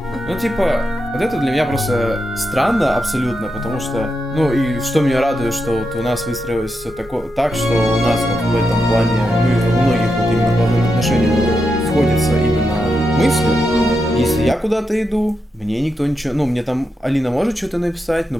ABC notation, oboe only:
X:1
M:4/4
L:1/8
Q:1/4=67
K:Db
V:1 name="Oboe"
B2 g2 f3 e | d6 z2 | [K:Bbm] d2 B2 F3 G | A2 G2 B3 z |]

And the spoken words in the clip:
Ну, типа, вот это для меня просто странно абсолютно, потому что, ну и что меня радует, что вот у нас выстроилось все тако, так, что у нас вот в этом плане, ну и у многих вот именно по взаимоотношению сходятся именно мысли. Угу. Если я куда-то иду, мне никто ничего, ну мне там Алина может что-то написать, но